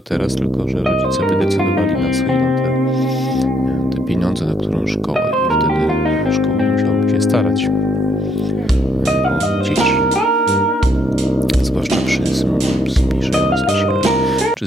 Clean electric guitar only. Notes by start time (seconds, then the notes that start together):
0.86 D#5
1.04 C5
1.22 A#4
1.41 G4
1.59 F4
1.77 D#4
1.95 C4
2.29 C4
5.16 D#5
5.33 C5
5.50 A#4
5.70 G4
5.89 F4
6.05 D#4
6.26 C4
6.59 C4
9.07 D#5
9.24 F5
9.43 D#5
9.60 C5
9.81 A#4
10.16 A#4
13.34 D#5
13.52 F5
13.69 D#5
13.88 C5
14.07 A#4
14.41 A#4